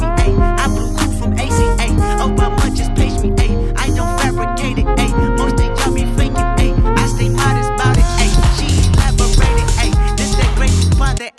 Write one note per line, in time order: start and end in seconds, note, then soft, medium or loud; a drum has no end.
0.01 3.94 G#3 medium
0.01 0.23 F4 medium
0.01 3.94 F4 medium
0.01 3.94 G4 medium
0.01 1.98 D#5 medium
0.01 tambourine medium
0.16 tambourine soft
0.26 0.45 F2 medium
0.26 0.45 G#3 medium
0.26 0.45 C4 medium
0.26 0.45 D#4 medium
0.26 0.45 G4 medium
0.40 0.61 F4 medium
0.40 tambourine medium
0.52 tambourine medium
0.65 0.98 F2 medium
0.65 0.98 G#3 medium
0.65 0.98 C4 medium
0.65 0.98 D#4 medium
0.65 0.98 G4 medium
0.65 tambourine soft
0.90 tambourine medium
1.00 1.23 F2 medium
1.00 1.23 G#3 medium
1.00 1.23 C4 medium
1.00 1.23 D#4 medium
1.00 1.23 G4 loud
1.00 tambourine medium
1.15 tambourine soft
1.25 1.47 F2 medium
1.25 1.47 G#3 medium
1.25 1.47 C4 medium
1.25 1.47 D#4 medium
1.25 1.47 G4 medium
1.40 tambourine medium
1.50 1.62 F2 medium
1.50 1.63 G#3 medium
1.50 1.63 C4 medium
1.50 1.63 D#4 medium
1.50 1.72 A#4 medium
1.50 1.63 A#4 loud
1.50 tambourine medium
1.65 tambourine soft
1.89 1.98 F2 medium
1.89 1.98 G#3 medium
1.89 1.98 C4 medium
1.89 1.98 D#4 medium
1.89 1.98 G4 loud
1.89 tambourine medium
1.99 2.22 G#4 medium
1.99 3.96 F5 medium
1.99 tambourine medium
2.14 tambourine soft
2.24 2.43 F2 medium
2.24 2.43 G#3 medium
2.24 2.43 C4 medium
2.24 2.43 D#4 medium
2.24 2.43 G4 loud
2.38 2.45 G#4 medium
2.38 tambourine medium
2.49 2.58 G#4 medium
2.49 tambourine medium
2.63 2.96 F2 medium
2.63 2.96 G#3 medium
2.63 2.96 C4 medium
2.63 2.96 D#4 medium
2.63 2.96 G4 medium
2.63 tambourine soft
2.89 tambourine medium
2.99 3.21 F2 medium
2.99 3.21 G#3 medium
2.99 3.21 C4 medium
2.99 3.21 D#4 medium
2.99 3.21 G4 loud
2.99 tambourine medium
3.13 tambourine soft
3.23 3.46 F2 medium
3.23 3.46 G#3 medium
3.23 3.46 C4 medium
3.23 3.46 D#4 medium
3.23 3.46 G4 loud
3.38 tambourine medium
3.48 3.61 F2 medium
3.48 3.61 G#3 medium
3.48 3.61 C4 medium
3.48 3.61 D#4 medium
3.48 3.61 A#4 loud
3.48 tambourine medium
3.63 tambourine soft
3.87 3.97 F2 medium
3.87 3.97 G#3 medium
3.87 3.97 C4 medium
3.87 3.97 D#4 medium
3.87 3.97 G4 loud
3.87 tambourine medium
3.98 7.91 A#3 medium
3.98 4.20 F4 medium
3.98 7.91 F4 medium
3.98 7.91 G#4 medium
3.98 7.91 C5 medium
3.98 tambourine medium
4.13 tambourine soft
4.22 4.41 A#2 medium
4.22 4.41 G#3 medium
4.22 4.41 C4 medium
4.22 4.41 C#4 medium
4.22 4.41 F4 loud
4.37 4.58 F4 medium
4.37 tambourine medium
4.48 tambourine medium
4.61 4.94 A#2 medium
4.61 4.94 G#3 medium
4.61 4.94 C4 medium
4.61 4.94 C#4 medium
4.61 4.94 F4 medium
4.61 tambourine soft
4.86 4.93 G#4 medium
4.86 tambourine medium
4.97 5.19 A#2 medium
4.97 5.19 G#3 medium
4.97 5.19 C4 medium
4.97 5.19 C#4 medium
4.97 5.19 F4 loud
4.97 5.06 G#4 medium
4.97 tambourine medium
5.11 5.80 A#4 medium
5.11 tambourine soft
5.22 5.44 A#2 medium
5.22 5.44 G#3 medium
5.22 5.44 C4 medium
5.22 5.44 C#4 medium
5.22 5.44 F4 loud
5.37 tambourine medium
5.47 5.59 A#2 medium
5.47 5.59 G#3 medium
5.47 5.59 C4 medium
5.47 5.59 C#4 medium
5.47 5.59 G#4 loud
5.47 tambourine medium
5.61 tambourine soft
5.85 5.95 A#2 medium
5.85 5.95 G#3 medium
5.85 5.95 C4 medium
5.85 5.95 C#4 medium
5.85 5.95 F4 loud
5.85 tambourine medium
5.97 tambourine medium
6.11 tambourine soft
6.21 6.40 A#2 medium
6.21 6.40 G#3 medium
6.21 6.40 C4 medium
6.21 6.40 C#4 medium
6.21 6.40 F4 loud
6.35 6.56 F4 medium
6.35 tambourine medium
6.46 tambourine medium
6.60 6.93 A#2 medium
6.60 6.93 G#3 medium
6.60 6.93 C4 medium
6.60 6.93 C#4 medium
6.60 6.93 F4 medium
6.60 tambourine soft
6.85 7.06 A#4 medium
6.85 tambourine medium
6.95 7.18 A#2 medium
6.95 7.18 G#3 medium
6.95 7.18 C4 medium
6.95 7.18 C#4 medium
6.95 7.18 F4 loud
6.95 tambourine medium
7.10 tambourine soft
7.20 7.42 A#2 medium
7.20 7.42 G#3 medium
7.20 7.42 C4 medium
7.20 7.42 C#4 medium
7.20 7.42 F4 loud
7.35 tambourine medium
7.45 7.58 A#2 medium
7.45 7.58 G#3 medium
7.45 7.58 C4 medium
7.45 7.58 C#4 medium
7.45 7.94 G#4 medium
7.45 7.58 G#4 loud
7.45 tambourine medium
7.60 tambourine soft
7.84 7.93 A#2 medium
7.84 7.93 G#3 medium
7.84 7.93 C4 medium
7.84 7.93 C#4 medium
7.84 7.93 F4 loud
7.84 tambourine medium
7.94 8.25 F1 loud
7.94 11.19 G#3 medium
7.94 11.19 D#4 medium
7.94 8.17 F4 medium
7.94 11.19 F4 medium
7.94 11.19 G4 medium
7.94 kick loud
7.94 closed hi-hat medium
7.94 crash loud
7.94 tambourine medium
8.09 tambourine soft
8.19 8.38 G#3 loud
8.19 8.38 D#4 medium
8.19 8.38 G4 loud
8.19 closed hi-hat medium
8.19 open hi-hat loud
8.33 8.63 F1 loud
8.33 8.55 F4 medium
8.33 tambourine medium
8.44 kick loud
8.44 snare loud
8.44 clap loud
8.44 closed hi-hat medium
8.44 tambourine medium
8.58 8.91 G#3 medium
8.58 8.91 D#4 medium
8.58 8.91 G4 medium
8.58 cross-stick medium
8.58 closed hi-hat soft
8.58 tambourine soft
8.69 9.00 F2 loud
8.69 snare soft
8.69 closed hi-hat medium
8.69 open hi-hat medium
8.83 closed hi-hat medium
8.83 tambourine medium
8.94 9.16 G#3 loud
8.94 9.16 D#4 medium
8.94 9.16 G4 loud
8.94 kick loud
8.94 closed hi-hat medium
8.94 tambourine medium
9.08 9.22 F1 medium
9.08 closed hi-hat medium
9.08 tambourine soft
9.18 9.41 G#3 loud
9.18 9.41 D#4 medium
9.18 9.41 G4 loud
9.18 closed hi-hat medium
9.18 open hi-hat loud
9.32 9.47 D#1 medium
9.32 snare soft
9.32 closed hi-hat soft
9.32 tambourine medium
9.43 9.56 G#3 loud
9.43 9.56 D#4 medium
9.43 9.65 A#4 loud
9.43 9.56 A#4 loud
9.43 kick loud
9.43 snare loud
9.43 clap loud
9.43 closed hi-hat medium
9.43 open hi-hat medium
9.43 tambourine medium
9.57 9.87 F1 medium
9.57 tambourine soft
9.68 cross-stick medium
9.68 snare soft
9.68 closed hi-hat medium
9.68 open hi-hat medium
9.82 9.92 G#3 medium
9.82 9.92 D#4 medium
9.82 9.92 G4 loud
9.82 snare soft
9.82 tambourine medium
9.93 10.24 F1 loud
9.93 10.15 G#4 medium
9.93 kick loud
9.93 closed hi-hat medium
9.93 tambourine medium
10.07 closed hi-hat soft
10.07 tambourine soft
10.18 10.36 G#3 loud
10.18 10.36 D#4 medium
10.18 10.36 G4 loud
10.18 closed hi-hat medium
10.18 open hi-hat loud
10.32 10.61 F1 loud
10.32 10.39 G#4 medium
10.32 snare soft
10.32 closed hi-hat soft
10.32 tambourine medium
10.42 10.52 G#4 medium
10.42 kick loud
10.42 snare loud
10.42 clap loud
10.42 closed hi-hat medium
10.42 tambourine medium
10.57 10.89 G#3 medium
10.57 10.90 D#4 medium
10.57 10.90 G4 medium
10.57 cross-stick medium
10.57 closed hi-hat soft
10.57 tambourine soft
10.67 10.98 F2 loud
10.67 closed hi-hat medium
10.67 open hi-hat loud
10.82 closed hi-hat medium
10.82 tambourine medium
10.92 11.14 G#3 loud
10.92 11.14 D#4 medium
10.92 11.14 G4 loud
10.92 kick loud
10.92 closed hi-hat medium
10.92 tambourine medium
11.06 11.19 F1 loud
11.06 closed hi-hat medium
11.06 tambourine soft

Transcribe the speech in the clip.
me. Hey, I blew cool from ACA. Obama just paged me. Hey, I don't fabricate it. Hey, most of y'all be faking. Hey, I stay modest about it. Hey, she elaborated. Hey, this that great poop on that